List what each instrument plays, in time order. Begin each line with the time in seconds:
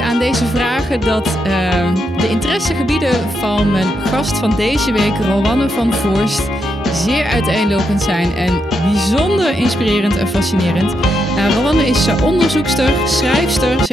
0.08 steel-string acoustic guitar D#4 G4 A#4, closed hi-hat
0.21 fingered electric bass D#2
0.32 fingered electric bass D#2, steel-string acoustic guitar D#3 A#3 D#4 G4 A#4, snare, closed hi-hat
0.55 fingered electric bass D#3, steel-string acoustic guitar D#4 G4 A#4, clean electric guitar F4 G#4, kick, closed hi-hat
0.78 fingered electric bass D#2, steel-string acoustic guitar A#3 D#4 G4 A#4, kick, closed hi-hat
1.01 fingered electric bass D#2, steel-string acoustic guitar D#4 G4 A#4, kick, closed hi-hat
1.25 fingered electric bass D#2, steel-string acoustic guitar D#3 A#3 D#4 G4 A#4, clean electric guitar G#4, snare, closed hi-hat
1.48 fingered electric bass D#2, steel-string acoustic guitar D#4 G4 A#4, closed hi-hat
1.72 fingered electric bass F2, steel-string acoustic guitar F3 G#3 C4 F4 G#4, kick, closed hi-hat
1.95 steel-string acoustic guitar C4 F4 G#4, clean electric guitar C#4, closed hi-hat
2.07 fingered electric bass F2
2.18 fingered electric bass F2, steel-string acoustic guitar F3 G#3 C4 F4 G#4, snare, closed hi-hat
2.42 fingered electric bass F3, steel-string acoustic guitar C4 F4 G#4, kick, closed hi-hat
2.64 fingered electric bass F2, steel-string acoustic guitar G#3 C4 F4 G#4, kick, closed hi-hat
2.88 fingered electric bass F2, steel-string acoustic guitar C4 F4 G#4, clean electric guitar D#4 G4, kick, closed hi-hat
3.11 fingered electric bass F2, steel-string acoustic guitar F3 G#3 C4 F4 G#4, snare, closed hi-hat
3.34 fingered electric bass G1, steel-string acoustic guitar C4 F4 G#4, closed hi-hat
3.58 fingered electric bass G#1, steel-string acoustic guitar G#2 D#3 G#3 C4 D#4 G#4, clean electric guitar C5, kick, closed hi-hat
3.81 steel-string acoustic guitar G#3 C4 D#4 G#4, clean electric guitar G4 A#4, snare, closed hi-hat
3.94 fingered electric bass G#1
4.05 fingered electric bass G#1, steel-string acoustic guitar G#2 D#3 G#3 C4 D#4 G#4, snare, closed hi-hat
4.28 fingered electric bass G#2, steel-string acoustic guitar G#3 C4 D#4 G#4, clean electric guitar F4, kick, closed hi-hat
4.51 fingered electric bass G#1, steel-string acoustic guitar G#3 C4 D#4 G#4, kick, closed hi-hat
4.75 fingered electric bass G#1, steel-string acoustic guitar G#3 C4 D#4 G#4, clean electric guitar G4 A#4, kick, closed hi-hat
4.98 fingered electric bass G#1, steel-string acoustic guitar G#2 D#3 G#3 C4 D#4 G#4, snare, closed hi-hat
5.21 fingered electric bass C2, steel-string acoustic guitar G#3 C4 D#4 G#4, clean electric guitar G4, closed hi-hat
5.45 fingered electric bass C#2, steel-string acoustic guitar C#3 F3 G#3 C#4 D#4 G#4, clean electric guitar F4, kick, closed hi-hat
5.67 steel-string acoustic guitar G#3 C#4 D#4 G#4, clean electric guitar F4, snare, closed hi-hat
5.80 fingered electric bass C#2
5.91 fingered electric bass C#2, steel-string acoustic guitar C#3 F3 G#3 C#4 D#4 G#4, clean electric guitar F4, snare, closed hi-hat
6.14 fingered electric bass C#3, steel-string acoustic guitar G#3 C#4 D#4 G#4, clean electric guitar F4, kick, closed hi-hat
6.38 fingered electric bass C#2, steel-string acoustic guitar G#3 C#4 D#4 G#4, clean electric guitar F4, kick, closed hi-hat
6.61 fingered electric bass C#2, steel-string acoustic guitar G#3 C#4 D#4 G#4, clean electric guitar G4, closed hi-hat
6.84 fingered electric bass C#2, steel-string acoustic guitar C#3 F3 G#3 C#4 D#4 G#4, snare, closed hi-hat
7.07 fingered electric bass C#2, steel-string acoustic guitar G#3 C#4 D#4 G#4, clean electric guitar F4, closed hi-hat
7.31 fingered electric bass D#2, steel-string acoustic guitar D#3 A#3 D#4 G4 A#4, clean electric guitar C5, kick, closed hi-hat
7.54 steel-string acoustic guitar D#4 G4 A#4, snare, closed hi-hat
7.67 fingered electric bass D#2
7.78 fingered electric bass D#2, steel-string acoustic guitar D#3 A#3 D#4 G4 A#4, snare, closed hi-hat
8.01 fingered electric bass D#3, steel-string acoustic guitar D#4 G4 A#4, clean electric guitar F4 G#4, kick, closed hi-hat
8.24 fingered electric bass D#2, steel-string acoustic guitar A#3 D#4 G4 A#4, kick, closed hi-hat
8.47 fingered electric bass D#2, steel-string acoustic guitar D#4 G4 A#4, kick, closed hi-hat
8.70 fingered electric bass D#2, steel-string acoustic guitar D#3 A#3 D#4 G4 A#4, clean electric guitar G#4, snare, closed hi-hat
8.94 fingered electric bass D#2, steel-string acoustic guitar D#4 G4 A#4, closed hi-hat
9.17 fingered electric bass F2, steel-string acoustic guitar F3 G#3 C4 F4 G#4, kick, closed hi-hat
9.40 steel-string acoustic guitar C4 F4 G#4, clean electric guitar C#4, snare, closed hi-hat
9.53 fingered electric bass F2
9.63 fingered electric bass F2, steel-string acoustic guitar F3 G#3 C4 F4 G#4, snare, closed hi-hat
9.87 fingered electric bass F3, steel-string acoustic guitar C4 F4 G#4, kick, closed hi-hat
10.10 fingered electric bass F2, steel-string acoustic guitar G#3 C4 F4 G#4, kick, closed hi-hat
10.34 fingered electric bass F2, steel-string acoustic guitar C4 F4 G#4, clean electric guitar D#4 G4, kick, closed hi-hat
10.57 fingered electric bass F2, steel-string acoustic guitar F3 G#3 C4 F4 G#4, snare
10.69 high tom
10.80 fingered electric bass G1, steel-string acoustic guitar C4 F4 G#4, mid tom
10.92 floor tom
11.03 fingered electric bass G#1, steel-string acoustic guitar G#2 D#3 G3 C4 D#4 C5, clean electric guitar G#4, kick, crash
11.26 fingered electric bass G#1, steel-string acoustic guitar G3 C4 D#4 C5, hi-hat pedal, open hi-hat
11.38 clean electric guitar F4 G#4
11.48 fingered electric bass G#1, steel-string acoustic guitar G3 C4 D#4 C5, clean electric guitar G4 A#4, snare, hi-hat pedal, open hi-hat
11.72 fingered electric bass G#1, steel-string acoustic guitar G3 C4 D#4 C5, clean electric guitar G#4, kick, hi-hat pedal, open hi-hat
11.95 fingered electric bass G#1, steel-string acoustic guitar G#2 D#3 G3 C4 D#4 C5, clean electric guitar G#4, kick, hi-hat pedal, open hi-hat
12.18 fingered electric bass G#1, steel-string acoustic guitar G3 C4 D#4 C5, kick, hi-hat pedal, open hi-hat
12.41 fingered electric bass G1, steel-string acoustic guitar G3 C4 D#4, clean electric guitar G4, snare, hi-hat pedal, open hi-hat
12.45 steel-string acoustic guitar C5
12.64 fingered electric bass C2, steel-string acoustic guitar G3 C4 D#4 C5, clean electric guitar F4 G#4, hi-hat pedal, open hi-hat
12.87 fingered electric bass C#2, steel-string acoustic guitar C#3 G#3 D#4 F4 C5, clean electric guitar G#4, kick, hi-hat pedal, open hi-hat
13.10 fingered electric bass C#2, steel-string acoustic guitar D#4 F4 C5, snare, hi-hat pedal, open hi-hat
13.22 clean electric guitar F4 G#4
13.33 fingered electric bass C#2, steel-string acoustic guitar G#3 D#4 F4 C5, clean electric guitar A#4, snare, hi-hat pedal, open hi-hat
13.56 fingered electric bass C#2, steel-string acoustic guitar D#4 F4 C5, clean electric guitar G#4, kick, hi-hat pedal, open hi-hat
13.79 fingered electric bass C#2, steel-string acoustic guitar C#3 G#3 D#4 F4 C5, clean electric guitar G#4, kick, hi-hat pedal, open hi-hat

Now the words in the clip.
aan deze vragen dat uh, de interessegebieden van mijn gast van deze week, Rowanne van Voorst, zeer uiteenlopend zijn en bijzonder inspirerend en fascinerend. Uh, Rowanne is onderzoekster, schrijfster, ze